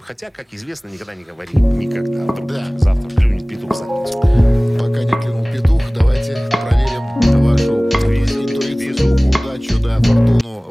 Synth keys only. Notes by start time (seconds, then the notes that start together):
1.53 C#3 A#3
1.60 F4 C#5
3.70 C#5 A#5
3.89 C5 G#5
4.04 G#4 F5
4.24 F4 C#5
4.33 A#2 A#3
4.40 G#4 C#5
6.15 C#5
6.35 D#5
6.51 F5
6.71 G#5
6.85 A#5
7.16 C#4
7.20 A#3 F4
7.27 C#5
9.98 A#2 A#3
10.06 G#4 C5
10.16 C#5